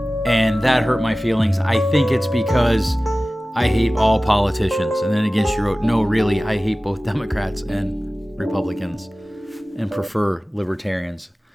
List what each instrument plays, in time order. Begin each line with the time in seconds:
Already playing: 808-style bass F#1, fm electric piano A#2 E3 D4 C#5
0.27 fm electric piano E5
0.65 fm electric piano E3 A#3 D4
1.39 808-style bass F#2
1.75 fm electric piano C#5
1.95 fm electric piano B4
2.49 808-style bass B1, fm electric piano D#3 A3 C4 A4
2.88 808-style bass B1
3.06 fm electric piano A4
3.60 808-style bass B1, fm electric piano D#3 A3 C4 F#4
3.97 fm electric piano A4
4.71 fm electric piano C5
4.91 fm electric piano C5
5.38 fm electric piano G4
5.45 808-style bass E1, fm electric piano G#4
5.83 fm electric piano F#3 A3 D4
6.19 fm electric piano F#4
7.32 808-style bass E1
7.68 fm electric piano F#3 A3 D4
8.38 fm electric piano F#3 C#4
8.43 fm electric piano D4 E4
8.48 fm electric piano A4
9.91 fm electric piano B4 D5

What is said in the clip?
and that hurt my feelings. I think it's because I hate all politicians. And then again, she wrote, No, really, I hate both Democrats and Republicans and prefer libertarians.